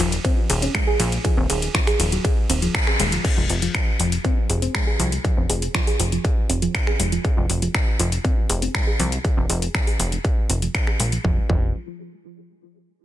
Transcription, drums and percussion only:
0.12 closed hi-hat soft
0.25 kick loud
0.25 closed hi-hat soft
0.25 ride medium
0.50 open hi-hat loud
0.50 ride medium
0.62 closed hi-hat soft
0.75 finger snap loud
0.75 kick loud
0.75 closed hi-hat soft
0.75 ride medium
1.00 open hi-hat loud
1.00 ride medium
1.12 closed hi-hat soft
1.25 kick loud
1.25 closed hi-hat soft
1.25 ride medium
1.50 open hi-hat loud
1.50 ride medium
1.62 closed hi-hat medium
1.75 finger snap loud
1.75 kick loud
1.75 closed hi-hat soft
1.75 ride medium
1.87 finger snap soft
1.87 open hi-hat medium
2.00 open hi-hat loud
2.00 ride medium
2.12 closed hi-hat soft
2.25 kick loud
2.25 closed hi-hat soft
2.25 ride medium
2.50 open hi-hat loud
2.50 ride medium
2.62 closed hi-hat soft
2.75 finger snap loud
2.75 kick loud
2.75 closed hi-hat soft
2.75 ride medium
2.87 finger snap soft
3.00 open hi-hat loud
3.00 ride medium
3.12 closed hi-hat soft
3.25 kick loud
3.25 closed hi-hat soft
3.25 crash loud
3.50 open hi-hat loud
3.62 closed hi-hat soft
3.75 finger snap loud
3.75 kick loud
3.75 closed hi-hat soft
4.00 open hi-hat loud
4.12 closed hi-hat soft
4.25 kick loud
4.25 closed hi-hat soft
4.50 open hi-hat loud
4.62 closed hi-hat soft
4.75 finger snap loud
4.75 kick loud
4.75 closed hi-hat soft
5.00 open hi-hat loud
5.12 closed hi-hat soft
5.25 kick loud
5.25 closed hi-hat soft
5.50 open hi-hat loud
5.62 closed hi-hat soft
5.75 finger snap loud
5.75 kick loud
5.75 closed hi-hat soft
5.87 open hi-hat medium
6.00 open hi-hat loud
6.12 closed hi-hat soft
6.25 kick loud
6.25 closed hi-hat soft
6.50 open hi-hat loud
6.62 closed hi-hat soft
6.75 finger snap loud
6.75 kick loud
6.75 closed hi-hat soft
6.87 finger snap soft
7.00 open hi-hat loud
7.12 closed hi-hat soft
7.25 kick loud
7.25 closed hi-hat soft
7.50 open hi-hat loud
7.62 closed hi-hat soft
7.75 finger snap loud
7.75 kick loud
7.75 closed hi-hat soft
8.00 open hi-hat loud
8.12 closed hi-hat soft
8.25 kick loud
8.25 closed hi-hat soft
8.50 open hi-hat loud
8.62 closed hi-hat soft
8.75 finger snap loud
8.75 kick loud
9.00 open hi-hat loud
9.12 closed hi-hat soft
9.25 kick loud
9.25 closed hi-hat soft
9.50 open hi-hat loud
9.62 closed hi-hat soft
9.75 finger snap loud
9.75 kick loud
9.75 closed hi-hat soft
9.87 open hi-hat medium
10.00 open hi-hat loud
10.12 closed hi-hat soft
10.25 kick loud
10.25 closed hi-hat soft
10.50 open hi-hat loud
10.62 closed hi-hat soft
10.75 finger snap loud
10.75 kick loud
10.75 closed hi-hat soft
10.87 finger snap soft
11.00 open hi-hat loud
11.12 closed hi-hat soft
11.25 kick loud
11.50 kick loud

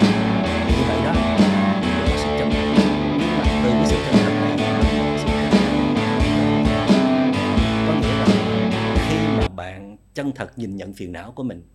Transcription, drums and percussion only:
0.00 snare loud
0.00 open hi-hat medium
0.46 open hi-hat medium
0.69 kick loud
0.69 open hi-hat medium
1.14 kick medium
1.14 open hi-hat medium
1.38 snare loud
1.38 open hi-hat medium
1.83 open hi-hat medium
2.06 kick loud
2.06 open hi-hat medium
2.52 kick medium
2.52 open hi-hat medium
2.75 snare loud
2.75 open hi-hat medium
3.21 open hi-hat medium
3.44 kick loud
3.44 open hi-hat medium
3.89 kick medium
3.89 open hi-hat medium
4.13 snare loud
4.13 open hi-hat medium
4.58 open hi-hat medium
4.81 kick loud
4.81 open hi-hat medium
5.27 kick medium
5.27 open hi-hat medium
5.51 snare loud
5.51 open hi-hat medium
5.97 open hi-hat medium
6.20 kick loud
6.20 open hi-hat medium
6.65 kick medium
6.65 open hi-hat medium
6.88 snare loud
6.88 open hi-hat medium
7.33 open hi-hat medium
7.57 kick loud
7.57 open hi-hat medium
8.02 kick medium
8.02 open hi-hat medium
8.25 snare loud
8.25 open hi-hat medium
8.71 open hi-hat soft
8.95 kick loud
8.95 open hi-hat medium
9.41 kick medium
9.41 open hi-hat medium

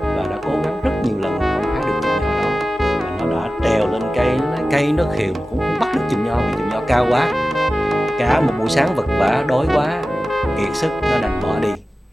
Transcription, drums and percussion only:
0.03 davul low medium
0.25 davul high medium
0.43 davul high medium
0.54 davul high soft
0.64 davul high medium
0.83 davul low loud
0.94 davul high soft
1.04 davul high medium
1.13 davul high soft
1.23 davul high medium
1.41 davul low medium
1.54 davul high soft
1.63 davul high medium
1.83 davul high medium
1.93 davul high soft
2.03 davul high medium
2.13 davul high soft
2.22 davul low medium
2.33 davul high soft
2.43 davul high medium
2.61 davul high medium
2.80 davul low medium
2.91 davul high soft
3.01 davul high medium
3.19 davul high medium
3.32 davul high soft
3.51 davul high soft
3.60 davul low medium
3.70 davul high soft
3.81 davul high medium
3.91 davul high soft
4.01 davul high medium
4.18 davul low medium
4.28 davul high soft
4.39 davul high medium
4.57 davul high medium
4.78 davul high medium
4.87 davul high soft
4.97 davul low loud
5.07 davul high soft
5.17 davul high medium
5.26 davul high soft
5.35 davul high medium
5.44 davul high soft
5.54 davul low medium
5.65 davul high soft
5.75 davul high medium
5.94 davul high medium
6.05 davul high soft
6.14 davul high medium
6.25 davul high soft
6.34 davul low loud
6.43 davul high soft
6.53 davul high medium
6.63 davul high soft
6.71 davul high medium
6.90 davul low medium
6.99 davul high soft
7.11 davul high medium
7.30 davul high medium
7.51 davul high medium
7.60 davul high soft
7.68 davul low medium
7.80 davul high soft
7.91 davul high medium
7.99 davul high soft
8.08 davul high medium
8.26 davul low medium
8.37 davul high soft
8.49 davul high medium
8.66 davul high medium
8.78 davul high soft
8.87 davul high medium
8.97 davul high soft
9.06 davul low loud
9.16 davul high soft
9.28 davul high medium
9.37 davul high soft
9.64 davul low loud
9.85 davul high medium
9.93 davul high soft
10.03 davul high medium
10.24 davul high medium
10.34 davul high soft
10.43 davul low loud
10.53 davul high soft
10.64 davul high medium
10.74 davul high soft
10.82 davul high medium
11.02 davul low medium
11.23 davul high medium
11.41 davul high medium
11.53 davul high soft
11.63 davul high medium

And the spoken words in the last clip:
và đã cố gắng rất nhiều lần mà không hái được chùm nho đó. Và nó đã trèo lên cây lấy cây nó khều mà cũng không bắt được chùm nho vì chùm nho cao quá. Cả một buổi sáng vật vả đói quá kiệt sức nó đành bỏ đi.